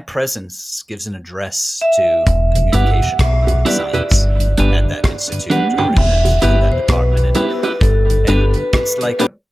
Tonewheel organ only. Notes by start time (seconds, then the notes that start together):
2.55 E2 B2
2.73 G3 B3 E4
3.00 E2 B2
3.47 E2 B2
3.65 G3 B3 E4
3.94 E2 B2
4.39 G2 D3
4.58 G3 B3 D4
4.85 G2 D3
5.32 G2 D3
5.51 G3 B3 D4
5.78 G2 D3
6.25 E2 B2
6.43 G3 B3 E4
6.71 E2 B2
7.17 E2 B2
7.35 G3 B3 E4
8.10 G2 D3
8.28 G3 B3 D4
8.56 G2 D3
9.02 G2 D3
9.21 G3 B3 D4